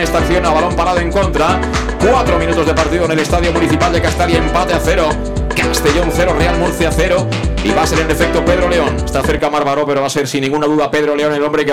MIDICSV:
0, 0, Header, 1, 4, 480
1, 0, Start_track
1, 0, Tempo, 517241
1, 179, Time_signature, 4, 2, 24, 8
1, 8711, End_track
2, 0, Start_track
2, 0, Title_t, "Synth keys"
2, 0, Program_c, 0, 88
2, 0, Control_c, 0, 64, 127
2, 0, Note_on_c, 0, 60, 86
2, 0, Note_on_c, 0, 64, 81
2, 0, Note_on_c, 0, 67, 84
2, 0, Note_on_c, 0, 71, 83
2, 0, Note_on_c, 0, 74, 98
2, 0, Note_on_c, 0, 76, 95
2, 134, Note_off_c, 0, 60, 0
2, 137, Note_off_c, 0, 64, 0
2, 140, Note_off_c, 0, 67, 0
2, 143, Note_off_c, 0, 71, 0
2, 146, Note_off_c, 0, 76, 0
2, 175, Note_on_c, 0, 59, 86
2, 181, Note_on_c, 0, 62, 83
2, 187, Note_on_c, 0, 66, 81
2, 193, Note_off_c, 0, 74, 0
2, 193, Control_c, 0, 64, 0
2, 193, Note_on_c, 0, 69, 80
2, 200, Note_on_c, 0, 74, 99
2, 333, Control_c, 0, 64, 127
2, 950, Note_off_c, 0, 59, 0
2, 953, Note_off_c, 0, 62, 0
2, 956, Note_off_c, 0, 66, 0
2, 959, Note_off_c, 0, 69, 0
2, 962, Note_off_c, 0, 74, 0
2, 1374, Note_on_c, 0, 59, 82
2, 1381, Note_on_c, 0, 62, 78
2, 1387, Note_on_c, 0, 66, 72
2, 1393, Note_on_c, 0, 69, 73
2, 1400, Note_on_c, 0, 76, 92
2, 1771, Note_off_c, 0, 59, 0
2, 1774, Note_off_c, 0, 62, 0
2, 1777, Note_off_c, 0, 66, 0
2, 1780, Note_off_c, 0, 69, 0
2, 1783, Note_off_c, 0, 76, 0
2, 1854, Note_on_c, 0, 59, 93
2, 1860, Note_on_c, 0, 62, 84
2, 1867, Note_on_c, 0, 66, 83
2, 1873, Note_on_c, 0, 69, 81
2, 1879, Note_on_c, 0, 71, 104
2, 2054, Note_off_c, 0, 59, 0
2, 2057, Note_off_c, 0, 62, 0
2, 2060, Note_off_c, 0, 66, 0
2, 2063, Note_off_c, 0, 69, 0
2, 2066, Note_off_c, 0, 71, 0
2, 2094, Note_on_c, 0, 60, 90
2, 2100, Note_on_c, 0, 64, 82
2, 2106, Note_on_c, 0, 66, 79
2, 2111, Control_c, 0, 64, 0
2, 2113, Note_on_c, 0, 69, 82
2, 2119, Note_on_c, 0, 74, 96
2, 2275, Control_c, 0, 64, 127
2, 2869, Note_off_c, 0, 60, 0
2, 2873, Note_off_c, 0, 64, 0
2, 2876, Note_off_c, 0, 66, 0
2, 2879, Note_off_c, 0, 69, 0
2, 2882, Note_off_c, 0, 74, 0
2, 3294, Note_on_c, 0, 60, 80
2, 3300, Note_on_c, 0, 64, 73
2, 3307, Note_on_c, 0, 66, 73
2, 3313, Note_on_c, 0, 69, 72
2, 3320, Note_on_c, 0, 76, 87
2, 3540, Note_off_c, 0, 64, 0
2, 3543, Note_off_c, 0, 66, 0
2, 3546, Note_off_c, 0, 69, 0
2, 3546, Note_on_c, 0, 72, 68
2, 3550, Note_off_c, 0, 76, 0
2, 3552, Note_on_c, 0, 64, 58
2, 3668, Note_off_c, 0, 72, 0
2, 3672, Note_off_c, 0, 64, 0
2, 3678, Note_on_c, 0, 76, 74
2, 3690, Note_off_c, 0, 60, 0
2, 3903, Note_off_c, 0, 76, 0
2, 3918, Note_on_c, 0, 78, 64
2, 3924, Note_on_c, 0, 69, 57
2, 4013, Note_on_c, 0, 59, 89
2, 4020, Note_on_c, 0, 64, 80
2, 4021, Note_off_c, 0, 69, 0
2, 4026, Note_on_c, 0, 67, 81
2, 4031, Control_c, 0, 64, 0
2, 4032, Note_on_c, 0, 69, 84
2, 4039, Note_on_c, 0, 73, 76
2, 4093, Note_off_c, 0, 73, 0
2, 4096, Note_on_c, 0, 74, 96
2, 4143, Note_off_c, 0, 78, 0
2, 4210, Control_c, 0, 64, 127
2, 4789, Note_off_c, 0, 59, 0
2, 4792, Note_off_c, 0, 64, 0
2, 4796, Note_off_c, 0, 67, 0
2, 4799, Note_off_c, 0, 69, 0
2, 4831, Note_off_c, 0, 74, 0
2, 5214, Note_on_c, 0, 59, 85
2, 5221, Note_on_c, 0, 64, 71
2, 5227, Note_on_c, 0, 67, 73
2, 5234, Note_on_c, 0, 69, 77
2, 5240, Note_on_c, 0, 71, 91
2, 5463, Note_off_c, 0, 67, 0
2, 5467, Note_off_c, 0, 69, 0
2, 5467, Note_on_c, 0, 81, 65
2, 5470, Note_off_c, 0, 71, 0
2, 5589, Note_off_c, 0, 81, 0
2, 5599, Note_on_c, 0, 79, 74
2, 5604, Note_on_c, 0, 71, 62
2, 5611, Note_off_c, 0, 59, 0
2, 5614, Note_off_c, 0, 64, 0
2, 5698, Note_off_c, 0, 79, 0
2, 5701, Note_off_c, 0, 71, 0
2, 5707, Note_on_c, 0, 78, 78
2, 5712, Note_on_c, 0, 69, 65
2, 5829, Note_off_c, 0, 78, 0
2, 5832, Note_off_c, 0, 69, 0
2, 5839, Note_on_c, 0, 76, 67
2, 5845, Note_on_c, 0, 67, 60
2, 5934, Note_on_c, 0, 60, 89
2, 5935, Note_off_c, 0, 67, 0
2, 5941, Note_on_c, 0, 64, 79
2, 5947, Note_on_c, 0, 67, 81
2, 5950, Control_c, 0, 64, 0
2, 5953, Note_on_c, 0, 71, 82
2, 5959, Note_on_c, 0, 72, 76
2, 6013, Note_off_c, 0, 72, 0
2, 6017, Note_on_c, 0, 74, 102
2, 6063, Note_off_c, 0, 76, 0
2, 6113, Control_c, 0, 64, 127
2, 6710, Note_off_c, 0, 60, 0
2, 6713, Note_off_c, 0, 64, 0
2, 6716, Note_off_c, 0, 67, 0
2, 6719, Note_off_c, 0, 71, 0
2, 6751, Note_off_c, 0, 74, 0
2, 7134, Note_on_c, 0, 60, 82
2, 7140, Note_on_c, 0, 64, 76
2, 7147, Note_on_c, 0, 67, 74
2, 7153, Note_on_c, 0, 71, 77
2, 7159, Note_on_c, 0, 74, 88
2, 7530, Note_off_c, 0, 60, 0
2, 7533, Note_off_c, 0, 64, 0
2, 7537, Note_off_c, 0, 67, 0
2, 7540, Note_off_c, 0, 71, 0
2, 7543, Note_off_c, 0, 74, 0
2, 7614, Note_on_c, 0, 60, 93
2, 7621, Note_on_c, 0, 64, 87
2, 7627, Note_on_c, 0, 67, 80
2, 7633, Note_on_c, 0, 71, 80
2, 7640, Note_on_c, 0, 76, 98
2, 7814, Note_off_c, 0, 60, 0
2, 7817, Note_off_c, 0, 64, 0
2, 7820, Note_off_c, 0, 67, 0
2, 7823, Note_off_c, 0, 71, 0
2, 7827, Note_off_c, 0, 76, 0
2, 7854, Note_on_c, 0, 59, 89
2, 7861, Note_on_c, 0, 62, 83
2, 7867, Note_on_c, 0, 66, 83
2, 7869, Control_c, 0, 64, 0
2, 7873, Note_on_c, 0, 69, 81
2, 7880, Note_on_c, 0, 74, 101
2, 8033, Control_c, 0, 64, 127
2, 8630, Note_off_c, 0, 59, 0
2, 8633, Note_off_c, 0, 62, 0
2, 8636, Note_off_c, 0, 66, 0
2, 8639, Note_off_c, 0, 69, 0
2, 8642, Note_off_c, 0, 74, 0
2, 8711, End_track
3, 0, Start_track
3, 0, Title_t, "Log drum bass"
3, 0, Program_c, 1, 39
3, 0, Note_on_c, 1, 33, 94
3, 147, Note_off_c, 1, 33, 0
3, 179, Note_on_c, 1, 35, 118
3, 552, Note_on_c, 1, 38, 95
3, 566, Note_off_c, 1, 35, 0
3, 853, Note_off_c, 1, 38, 0
3, 899, Note_on_c, 1, 35, 92
3, 1221, Note_off_c, 1, 35, 0
3, 1380, Note_on_c, 1, 38, 97
3, 1587, Note_off_c, 1, 38, 0
3, 1619, Note_on_c, 1, 33, 89
3, 1827, Note_off_c, 1, 33, 0
3, 1860, Note_on_c, 1, 35, 105
3, 1974, Note_off_c, 1, 35, 0
3, 1992, Note_on_c, 1, 33, 101
3, 2085, Note_off_c, 1, 33, 0
3, 2100, Note_on_c, 1, 38, 110
3, 2421, Note_off_c, 1, 38, 0
3, 2471, Note_on_c, 1, 38, 104
3, 2820, Note_on_c, 1, 50, 108
3, 2834, Note_off_c, 1, 38, 0
3, 3027, Note_off_c, 1, 50, 0
3, 3060, Note_on_c, 1, 38, 99
3, 3382, Note_off_c, 1, 38, 0
3, 3432, Note_on_c, 1, 40, 91
3, 3525, Note_off_c, 1, 40, 0
3, 3672, Note_on_c, 1, 38, 91
3, 3765, Note_off_c, 1, 38, 0
3, 3780, Note_on_c, 1, 38, 93
3, 3987, Note_off_c, 1, 38, 0
3, 4020, Note_on_c, 1, 31, 108
3, 4341, Note_off_c, 1, 31, 0
3, 4392, Note_on_c, 1, 33, 94
3, 4693, Note_off_c, 1, 33, 0
3, 4740, Note_on_c, 1, 31, 89
3, 5062, Note_off_c, 1, 31, 0
3, 5220, Note_on_c, 1, 35, 88
3, 5427, Note_off_c, 1, 35, 0
3, 5458, Note_on_c, 1, 31, 98
3, 5666, Note_off_c, 1, 31, 0
3, 5699, Note_on_c, 1, 33, 97
3, 5814, Note_off_c, 1, 33, 0
3, 5831, Note_on_c, 1, 31, 91
3, 5925, Note_off_c, 1, 31, 0
3, 5939, Note_on_c, 1, 33, 109
3, 6261, Note_off_c, 1, 33, 0
3, 6312, Note_on_c, 1, 33, 105
3, 6613, Note_off_c, 1, 33, 0
3, 6660, Note_on_c, 1, 45, 108
3, 6867, Note_off_c, 1, 45, 0
3, 6900, Note_on_c, 1, 33, 96
3, 7222, Note_off_c, 1, 33, 0
3, 7271, Note_on_c, 1, 36, 80
3, 7365, Note_off_c, 1, 36, 0
3, 7511, Note_on_c, 1, 33, 89
3, 7605, Note_off_c, 1, 33, 0
3, 7620, Note_on_c, 1, 33, 94
3, 7827, Note_off_c, 1, 33, 0
3, 7859, Note_on_c, 1, 35, 113
3, 8181, Note_off_c, 1, 35, 0
3, 8232, Note_on_c, 1, 38, 100
3, 8533, Note_off_c, 1, 38, 0
3, 8580, Note_on_c, 1, 35, 97
3, 8711, Note_off_c, 1, 35, 0
3, 8711, End_track
4, 0, Start_track
4, 0, Title_t, "Drums"
4, 72, Note_on_c, 9, 82, 61
4, 165, Note_off_c, 9, 82, 0
4, 179, Note_on_c, 9, 36, 113
4, 179, Note_on_c, 9, 64, 81
4, 179, Note_on_c, 9, 82, 75
4, 271, Note_off_c, 9, 64, 0
4, 272, Note_off_c, 9, 36, 0
4, 272, Note_off_c, 9, 82, 0
4, 312, Note_on_c, 9, 82, 54
4, 404, Note_off_c, 9, 82, 0
4, 416, Note_on_c, 9, 63, 79
4, 418, Note_on_c, 9, 82, 105
4, 509, Note_off_c, 9, 63, 0
4, 510, Note_off_c, 9, 82, 0
4, 551, Note_on_c, 9, 37, 102
4, 551, Note_on_c, 9, 82, 59
4, 644, Note_off_c, 9, 37, 0
4, 644, Note_off_c, 9, 82, 0
4, 656, Note_on_c, 9, 36, 88
4, 656, Note_on_c, 9, 82, 77
4, 749, Note_off_c, 9, 36, 0
4, 749, Note_off_c, 9, 82, 0
4, 793, Note_on_c, 9, 82, 46
4, 886, Note_off_c, 9, 82, 0
4, 898, Note_on_c, 9, 37, 95
4, 898, Note_on_c, 9, 63, 79
4, 900, Note_on_c, 9, 82, 87
4, 991, Note_off_c, 9, 37, 0
4, 991, Note_off_c, 9, 63, 0
4, 992, Note_off_c, 9, 82, 0
4, 1034, Note_on_c, 9, 82, 53
4, 1126, Note_off_c, 9, 82, 0
4, 1138, Note_on_c, 9, 82, 82
4, 1140, Note_on_c, 9, 36, 122
4, 1140, Note_on_c, 9, 64, 83
4, 1230, Note_off_c, 9, 82, 0
4, 1233, Note_off_c, 9, 36, 0
4, 1233, Note_off_c, 9, 64, 0
4, 1270, Note_on_c, 9, 37, 99
4, 1274, Note_on_c, 9, 82, 56
4, 1363, Note_off_c, 9, 37, 0
4, 1366, Note_off_c, 9, 82, 0
4, 1378, Note_on_c, 9, 63, 70
4, 1381, Note_on_c, 9, 82, 92
4, 1471, Note_off_c, 9, 63, 0
4, 1474, Note_off_c, 9, 82, 0
4, 1507, Note_on_c, 9, 63, 58
4, 1509, Note_on_c, 9, 82, 59
4, 1514, Note_on_c, 9, 37, 98
4, 1600, Note_off_c, 9, 63, 0
4, 1602, Note_off_c, 9, 82, 0
4, 1607, Note_off_c, 9, 37, 0
4, 1618, Note_on_c, 9, 36, 103
4, 1619, Note_on_c, 9, 39, 114
4, 1619, Note_on_c, 9, 82, 84
4, 1711, Note_off_c, 9, 36, 0
4, 1711, Note_off_c, 9, 82, 0
4, 1712, Note_off_c, 9, 39, 0
4, 1752, Note_on_c, 9, 82, 48
4, 1753, Note_on_c, 9, 37, 94
4, 1845, Note_off_c, 9, 82, 0
4, 1846, Note_off_c, 9, 37, 0
4, 1860, Note_on_c, 9, 63, 66
4, 1860, Note_on_c, 9, 64, 64
4, 1861, Note_on_c, 9, 82, 92
4, 1953, Note_off_c, 9, 63, 0
4, 1953, Note_off_c, 9, 64, 0
4, 1953, Note_off_c, 9, 82, 0
4, 1993, Note_on_c, 9, 82, 59
4, 2086, Note_off_c, 9, 82, 0
4, 2099, Note_on_c, 9, 64, 82
4, 2100, Note_on_c, 9, 36, 108
4, 2100, Note_on_c, 9, 82, 75
4, 2192, Note_off_c, 9, 36, 0
4, 2192, Note_off_c, 9, 64, 0
4, 2193, Note_off_c, 9, 82, 0
4, 2232, Note_on_c, 9, 82, 56
4, 2325, Note_off_c, 9, 82, 0
4, 2336, Note_on_c, 9, 63, 77
4, 2339, Note_on_c, 9, 82, 101
4, 2342, Note_on_c, 9, 37, 104
4, 2429, Note_off_c, 9, 63, 0
4, 2431, Note_off_c, 9, 82, 0
4, 2435, Note_off_c, 9, 37, 0
4, 2471, Note_on_c, 9, 82, 58
4, 2564, Note_off_c, 9, 82, 0
4, 2576, Note_on_c, 9, 82, 81
4, 2577, Note_on_c, 9, 36, 85
4, 2577, Note_on_c, 9, 39, 94
4, 2669, Note_off_c, 9, 82, 0
4, 2670, Note_off_c, 9, 36, 0
4, 2670, Note_off_c, 9, 39, 0
4, 2713, Note_on_c, 9, 82, 46
4, 2806, Note_off_c, 9, 82, 0
4, 2818, Note_on_c, 9, 63, 82
4, 2819, Note_on_c, 9, 82, 89
4, 2911, Note_off_c, 9, 63, 0
4, 2912, Note_off_c, 9, 82, 0
4, 2953, Note_on_c, 9, 82, 50
4, 2954, Note_on_c, 9, 38, 70
4, 3046, Note_off_c, 9, 82, 0
4, 3047, Note_off_c, 9, 38, 0
4, 3057, Note_on_c, 9, 82, 81
4, 3060, Note_on_c, 9, 36, 121
4, 3061, Note_on_c, 9, 64, 79
4, 3150, Note_off_c, 9, 82, 0
4, 3153, Note_off_c, 9, 36, 0
4, 3154, Note_off_c, 9, 64, 0
4, 3189, Note_on_c, 9, 38, 70
4, 3193, Note_on_c, 9, 82, 57
4, 3282, Note_off_c, 9, 38, 0
4, 3285, Note_off_c, 9, 82, 0
4, 3298, Note_on_c, 9, 37, 94
4, 3299, Note_on_c, 9, 63, 73
4, 3301, Note_on_c, 9, 82, 91
4, 3391, Note_off_c, 9, 37, 0
4, 3392, Note_off_c, 9, 63, 0
4, 3394, Note_off_c, 9, 82, 0
4, 3428, Note_on_c, 9, 63, 58
4, 3429, Note_on_c, 9, 82, 58
4, 3434, Note_on_c, 9, 37, 97
4, 3521, Note_off_c, 9, 63, 0
4, 3522, Note_off_c, 9, 82, 0
4, 3527, Note_off_c, 9, 37, 0
4, 3539, Note_on_c, 9, 36, 105
4, 3539, Note_on_c, 9, 39, 111
4, 3539, Note_on_c, 9, 82, 81
4, 3631, Note_off_c, 9, 36, 0
4, 3631, Note_off_c, 9, 82, 0
4, 3632, Note_off_c, 9, 39, 0
4, 3670, Note_on_c, 9, 45, 91
4, 3672, Note_on_c, 9, 82, 50
4, 3763, Note_off_c, 9, 45, 0
4, 3765, Note_off_c, 9, 82, 0
4, 3780, Note_on_c, 9, 46, 77
4, 3780, Note_on_c, 9, 63, 66
4, 3780, Note_on_c, 9, 64, 64
4, 3780, Note_on_c, 9, 82, 93
4, 3782, Note_on_c, 9, 37, 100
4, 3782, Note_on_c, 9, 38, 68
4, 3873, Note_off_c, 9, 46, 0
4, 3873, Note_off_c, 9, 63, 0
4, 3873, Note_off_c, 9, 64, 0
4, 3873, Note_off_c, 9, 82, 0
4, 3875, Note_off_c, 9, 37, 0
4, 3875, Note_off_c, 9, 38, 0
4, 3913, Note_on_c, 9, 82, 59
4, 4006, Note_off_c, 9, 82, 0
4, 4019, Note_on_c, 9, 64, 82
4, 4020, Note_on_c, 9, 36, 111
4, 4020, Note_on_c, 9, 82, 76
4, 4112, Note_off_c, 9, 36, 0
4, 4112, Note_off_c, 9, 64, 0
4, 4113, Note_off_c, 9, 82, 0
4, 4152, Note_on_c, 9, 82, 57
4, 4245, Note_off_c, 9, 82, 0
4, 4256, Note_on_c, 9, 63, 76
4, 4258, Note_on_c, 9, 82, 99
4, 4349, Note_off_c, 9, 63, 0
4, 4351, Note_off_c, 9, 82, 0
4, 4391, Note_on_c, 9, 37, 100
4, 4391, Note_on_c, 9, 82, 59
4, 4483, Note_off_c, 9, 82, 0
4, 4484, Note_off_c, 9, 37, 0
4, 4496, Note_on_c, 9, 82, 73
4, 4497, Note_on_c, 9, 36, 85
4, 4588, Note_off_c, 9, 82, 0
4, 4590, Note_off_c, 9, 36, 0
4, 4633, Note_on_c, 9, 82, 45
4, 4726, Note_off_c, 9, 82, 0
4, 4737, Note_on_c, 9, 37, 96
4, 4739, Note_on_c, 9, 63, 84
4, 4739, Note_on_c, 9, 82, 86
4, 4830, Note_off_c, 9, 37, 0
4, 4831, Note_off_c, 9, 82, 0
4, 4832, Note_off_c, 9, 63, 0
4, 4873, Note_on_c, 9, 82, 51
4, 4965, Note_off_c, 9, 82, 0
4, 4976, Note_on_c, 9, 82, 81
4, 4980, Note_on_c, 9, 36, 116
4, 4982, Note_on_c, 9, 64, 78
4, 5069, Note_off_c, 9, 82, 0
4, 5073, Note_off_c, 9, 36, 0
4, 5074, Note_off_c, 9, 64, 0
4, 5109, Note_on_c, 9, 37, 101
4, 5113, Note_on_c, 9, 82, 59
4, 5202, Note_off_c, 9, 37, 0
4, 5205, Note_off_c, 9, 82, 0
4, 5220, Note_on_c, 9, 63, 73
4, 5221, Note_on_c, 9, 82, 91
4, 5312, Note_off_c, 9, 63, 0
4, 5313, Note_off_c, 9, 82, 0
4, 5348, Note_on_c, 9, 63, 57
4, 5348, Note_on_c, 9, 82, 58
4, 5353, Note_on_c, 9, 37, 102
4, 5441, Note_off_c, 9, 63, 0
4, 5441, Note_off_c, 9, 82, 0
4, 5446, Note_off_c, 9, 37, 0
4, 5458, Note_on_c, 9, 36, 106
4, 5458, Note_on_c, 9, 39, 118
4, 5458, Note_on_c, 9, 82, 80
4, 5550, Note_off_c, 9, 82, 0
4, 5551, Note_off_c, 9, 36, 0
4, 5551, Note_off_c, 9, 39, 0
4, 5591, Note_on_c, 9, 82, 53
4, 5592, Note_on_c, 9, 37, 96
4, 5684, Note_off_c, 9, 82, 0
4, 5685, Note_off_c, 9, 37, 0
4, 5699, Note_on_c, 9, 82, 96
4, 5700, Note_on_c, 9, 63, 66
4, 5700, Note_on_c, 9, 64, 67
4, 5791, Note_off_c, 9, 82, 0
4, 5793, Note_off_c, 9, 63, 0
4, 5793, Note_off_c, 9, 64, 0
4, 5832, Note_on_c, 9, 82, 58
4, 5925, Note_off_c, 9, 82, 0
4, 5939, Note_on_c, 9, 36, 117
4, 5939, Note_on_c, 9, 64, 80
4, 5939, Note_on_c, 9, 82, 75
4, 6032, Note_off_c, 9, 36, 0
4, 6032, Note_off_c, 9, 64, 0
4, 6032, Note_off_c, 9, 82, 0
4, 6071, Note_on_c, 9, 82, 57
4, 6164, Note_off_c, 9, 82, 0
4, 6177, Note_on_c, 9, 63, 80
4, 6177, Note_on_c, 9, 82, 104
4, 6180, Note_on_c, 9, 37, 100
4, 6270, Note_off_c, 9, 63, 0
4, 6270, Note_off_c, 9, 82, 0
4, 6273, Note_off_c, 9, 37, 0
4, 6310, Note_on_c, 9, 82, 58
4, 6403, Note_off_c, 9, 82, 0
4, 6416, Note_on_c, 9, 82, 78
4, 6417, Note_on_c, 9, 36, 86
4, 6508, Note_off_c, 9, 82, 0
4, 6509, Note_off_c, 9, 36, 0
4, 6553, Note_on_c, 9, 82, 45
4, 6646, Note_off_c, 9, 82, 0
4, 6658, Note_on_c, 9, 63, 85
4, 6659, Note_on_c, 9, 82, 90
4, 6751, Note_off_c, 9, 63, 0
4, 6752, Note_off_c, 9, 82, 0
4, 6793, Note_on_c, 9, 82, 50
4, 6794, Note_on_c, 9, 38, 74
4, 6886, Note_off_c, 9, 82, 0
4, 6887, Note_off_c, 9, 38, 0
4, 6897, Note_on_c, 9, 82, 83
4, 6900, Note_on_c, 9, 36, 118
4, 6901, Note_on_c, 9, 64, 80
4, 6990, Note_off_c, 9, 82, 0
4, 6993, Note_off_c, 9, 36, 0
4, 6994, Note_off_c, 9, 64, 0
4, 7029, Note_on_c, 9, 38, 70
4, 7033, Note_on_c, 9, 82, 57
4, 7122, Note_off_c, 9, 38, 0
4, 7125, Note_off_c, 9, 82, 0
4, 7138, Note_on_c, 9, 37, 93
4, 7139, Note_on_c, 9, 63, 72
4, 7141, Note_on_c, 9, 82, 93
4, 7231, Note_off_c, 9, 37, 0
4, 7232, Note_off_c, 9, 63, 0
4, 7234, Note_off_c, 9, 82, 0
4, 7268, Note_on_c, 9, 63, 57
4, 7268, Note_on_c, 9, 82, 60
4, 7274, Note_on_c, 9, 37, 98
4, 7361, Note_off_c, 9, 63, 0
4, 7361, Note_off_c, 9, 82, 0
4, 7366, Note_off_c, 9, 37, 0
4, 7378, Note_on_c, 9, 36, 103
4, 7378, Note_on_c, 9, 39, 110
4, 7378, Note_on_c, 9, 82, 82
4, 7471, Note_off_c, 9, 36, 0
4, 7471, Note_off_c, 9, 39, 0
4, 7471, Note_off_c, 9, 82, 0
4, 7512, Note_on_c, 9, 82, 51
4, 7605, Note_off_c, 9, 82, 0
4, 7620, Note_on_c, 9, 63, 67
4, 7620, Note_on_c, 9, 64, 68
4, 7620, Note_on_c, 9, 82, 97
4, 7622, Note_on_c, 9, 37, 101
4, 7622, Note_on_c, 9, 38, 70
4, 7712, Note_off_c, 9, 82, 0
4, 7713, Note_off_c, 9, 63, 0
4, 7713, Note_off_c, 9, 64, 0
4, 7715, Note_off_c, 9, 37, 0
4, 7715, Note_off_c, 9, 38, 0
4, 7753, Note_on_c, 9, 82, 59
4, 7846, Note_off_c, 9, 82, 0
4, 7859, Note_on_c, 9, 36, 110
4, 7859, Note_on_c, 9, 64, 81
4, 7860, Note_on_c, 9, 82, 76
4, 7952, Note_off_c, 9, 36, 0
4, 7952, Note_off_c, 9, 64, 0
4, 7953, Note_off_c, 9, 82, 0
4, 7992, Note_on_c, 9, 82, 58
4, 8084, Note_off_c, 9, 82, 0
4, 8097, Note_on_c, 9, 63, 82
4, 8098, Note_on_c, 9, 82, 107
4, 8190, Note_off_c, 9, 63, 0
4, 8191, Note_off_c, 9, 82, 0
4, 8230, Note_on_c, 9, 82, 60
4, 8231, Note_on_c, 9, 37, 100
4, 8323, Note_off_c, 9, 82, 0
4, 8324, Note_off_c, 9, 37, 0
4, 8335, Note_on_c, 9, 82, 77
4, 8337, Note_on_c, 9, 36, 81
4, 8428, Note_off_c, 9, 82, 0
4, 8429, Note_off_c, 9, 36, 0
4, 8473, Note_on_c, 9, 82, 46
4, 8566, Note_off_c, 9, 82, 0
4, 8577, Note_on_c, 9, 37, 103
4, 8578, Note_on_c, 9, 63, 81
4, 8579, Note_on_c, 9, 82, 89
4, 8670, Note_off_c, 9, 37, 0
4, 8671, Note_off_c, 9, 63, 0
4, 8671, Note_off_c, 9, 82, 0
4, 8711, End_track
0, 0, End_of_file